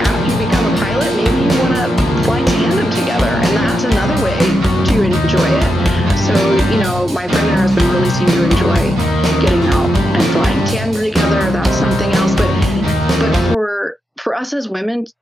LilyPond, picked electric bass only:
\new Staff \with { instrumentName = "Picked electric bass" } { \clef bass \time 4/4 \key c \minor \tempo 4 = 124 bes,,4 bes,,4. bes,,4. | d,4 bes,4. bes,,4. | c,4 c,8 fis,8 c,8 ees,4 f,8~ | f,8 g,8 bes,8 g,8 r4 ees,8 c,8 |
c,4 c,8 fis,8 c,8 ees,4 f,8~ | f,8 g,8 bes,8 g,8 r4 ees,8 c,8 | c,4 c,8 fis,8 c,8 ees,4 f,8 | }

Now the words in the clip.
After you become a pilot, maybe you want to fly tandem together, and mm. that's another way to enjoy it. So, you know, my friend and her husband really seem to enjoy getting out and flying tandem together. That's something else. But but for for us as women,